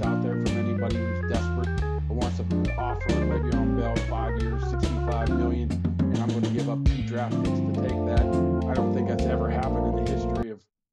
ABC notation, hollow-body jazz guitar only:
X:1
M:4/4
L:1/8
Q:"Swing" 1/4=138
K:Dm
V:1 name="Hollow-body jazz guitar"
[F,D]4- [F,D] z3 | z3 [F,_A,D] z2 [F,A,D] z | [G,^B,^C] z6 z | [D,F,CE] z2 [G,C^C] z4 |
z [D,F,CE]3 z2 [D,F,CE] z | [G,B,FA] z6 z |]